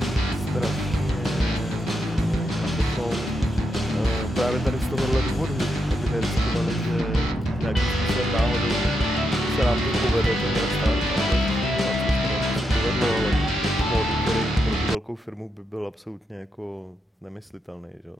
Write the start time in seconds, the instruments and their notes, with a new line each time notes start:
0.01 picked electric bass F#1, overdriven electric guitar E2 B2, snare, open hi-hat
0.16 picked electric bass G1, overdriven electric guitar G2 D3 G3, kick
0.32 picked electric bass G1, overdriven electric guitar G2 D3, open hi-hat
0.47 picked electric bass G1, overdriven electric guitar G2 D3
0.62 picked electric bass G1, overdriven electric guitar G2 D3, snare, open hi-hat
0.79 picked electric bass G1, overdriven electric guitar G2 D3
0.93 picked electric bass G1, overdriven electric guitar G2 D3, kick, open hi-hat
1.09 overdriven electric guitar G2 D3, kick
1.24 picked electric bass B1, overdriven electric guitar G2 D3, snare, open hi-hat
1.40 picked electric bass A1, overdriven electric guitar A2 E3 A3, kick
1.56 picked electric bass A1, overdriven electric guitar A2 E3, open hi-hat
1.71 picked electric bass A1, overdriven electric guitar A2 E3
1.87 picked electric bass A1, overdriven electric guitar A2 E3, snare, open hi-hat
2.02 picked electric bass A1, overdriven electric guitar A2 E3
2.18 picked electric bass A1, overdriven electric guitar A2 E3, kick, open hi-hat
2.34 overdriven electric guitar A2 E3, kick
2.49 picked electric bass A1, overdriven electric guitar A2 E3, snare
2.64 picked electric bass E1, overdriven electric guitar A2 E3, snare
2.79 picked electric bass D1, overdriven electric guitar D2 A2 D3, kick, open hi-hat, splash
2.95 picked electric bass D1, overdriven electric guitar D2 A2
3.11 picked electric bass D1, overdriven electric guitar D2 A2, snare, open hi-hat
3.27 picked electric bass D1, overdriven electric guitar D2 A2
3.42 picked electric bass D1, overdriven electric guitar D2 A2, kick, open hi-hat
3.58 overdriven electric guitar D2 A2, kick
3.73 picked electric bass D1, overdriven electric guitar D2 A2, snare, open hi-hat
3.89 picked electric bass D1, overdriven electric guitar D2 A2
4.05 picked electric bass E1, overdriven electric guitar E2 B2 E3, kick, open hi-hat
4.20 picked electric bass E1, overdriven electric guitar E2 B2
4.36 picked electric bass E1, overdriven electric guitar E2 B2, snare, open hi-hat
4.51 picked electric bass E1, overdriven electric guitar E2 B2
4.66 picked electric bass E1, overdriven electric guitar E2 B2, kick, open hi-hat
4.82 overdriven electric guitar E2 B2, kick
4.97 picked electric bass G#1, overdriven electric guitar E2 B2, snare, open hi-hat
5.13 picked electric bass G1, overdriven electric guitar G2 D3 G3, kick
5.28 picked electric bass G1, overdriven electric guitar G2 D3, open hi-hat
5.44 picked electric bass G1, overdriven electric guitar G2 D3
5.59 picked electric bass G1, overdriven electric guitar G2 D3, snare, open hi-hat
5.75 picked electric bass G1, overdriven electric guitar G2 D3
5.91 picked electric bass G1, overdriven electric guitar G2 D3, kick, open hi-hat
6.06 overdriven electric guitar G2 D3, kick
6.21 picked electric bass G1, overdriven electric guitar G2 D3, snare, open hi-hat
6.36 picked electric bass A1, overdriven electric guitar A2 E3 A3, kick
6.53 picked electric bass A1, overdriven electric guitar A2 E3, snare
6.68 picked electric bass A1, overdriven electric guitar A2 E3, snare
6.83 picked electric bass A1, overdriven electric guitar A2 E3
6.99 picked electric bass A1, overdriven electric guitar A2 E3, high tom
7.14 picked electric bass D1, overdriven electric guitar D2 A2 D3, kick, mid tom
7.31 overdriven electric guitar D2 A2
7.45 picked electric bass D1, overdriven electric guitar D2 A2, floor tom
7.61 picked electric bass D1, overdriven electric guitar D2 A2, floor tom
7.76 picked electric bass G1, overdriven electric guitar G2 D3 G3, lead electric guitar B3 B4, kick, crash
7.93 picked electric bass G1, crash
8.08 picked electric bass G1, snare, crash
8.24 picked electric bass G1, crash
8.38 picked electric bass D2, lead electric guitar D4 D5, kick, crash
8.53 picked electric bass G1, overdriven electric guitar G2 D3 G3, crash
8.69 picked electric bass G1, overdriven electric guitar G2 D3 G3, snare, crash
8.85 picked electric bass C#2, kick, crash
9.00 picked electric bass D1, overdriven electric guitar D2 A2 D3, lead electric guitar D4 D5, kick, crash
9.15 picked electric bass D1, lead electric guitar E4 E5, crash
9.31 picked electric bass D1, lead electric guitar F#4 F#5, snare, crash
9.47 picked electric bass D1, crash
9.62 picked electric bass D1, kick, crash
9.77 picked electric bass D1, overdriven electric guitar D2 A2 D3, crash
9.92 picked electric bass D1, overdriven electric guitar D2 A2 D3, snare, crash
10.09 picked electric bass D1, kick, crash
10.23 picked electric bass G1, overdriven electric guitar G2 D3 G3, lead electric guitar B3 B4, kick, crash
10.39 picked electric bass G1, crash
10.55 picked electric bass G1, snare, crash
10.70 picked electric bass G1, crash
10.86 picked electric bass D2, lead electric guitar D4 D5, kick, crash
11.00 picked electric bass G1, overdriven electric guitar G2 D3 G3, crash
11.10 lead electric guitar D4 D5
11.16 picked electric bass G1, overdriven electric guitar G2 D3 G3, lead electric guitar E4 E5, snare, crash
11.32 picked electric bass C2, overdriven electric guitar C3 G3 C4, kick, crash
11.47 picked electric bass C2, lead electric guitar C4 C5, crash
11.63 picked electric bass C2, lead electric guitar E4 E5, crash
11.77 picked electric bass C2, snare, crash
11.94 picked electric bass C2, crash
12.08 picked electric bass C2, overdriven electric guitar C3 G3 C4, kick, crash
12.23 picked electric bass C2, overdriven electric guitar C3 G3 C4, crash
12.40 picked electric bass C2, snare
12.56 picked electric bass C2, snare
12.69 picked electric bass G1, overdriven electric guitar G2 D3 G3, lead electric guitar D4 D5, kick, splash, crash
12.86 picked electric bass G1, crash
13.01 picked electric bass G1, lead electric guitar F#4 F#5, snare, crash
13.17 picked electric bass G1, crash
13.32 picked electric bass D2, lead electric guitar G4 G5, kick, crash
13.47 picked electric bass G1, overdriven electric guitar G2 D3 G3, crash
13.63 picked electric bass G1, overdriven electric guitar G2 D3 G3, snare, crash
13.79 picked electric bass E1, lead electric guitar A4 A5, kick, crash
13.95 picked electric bass D1, overdriven electric guitar D2 A2 D3, kick, crash
14.11 picked electric bass D1, crash
14.26 picked electric bass D1, snare, crash
14.41 picked electric bass D1, crash
14.57 picked electric bass D1, kick, crash
14.72 picked electric bass D1, overdriven electric guitar D2 A2 D3, crash
14.88 picked electric bass D1, overdriven electric guitar D2 A2 D3, snare, crash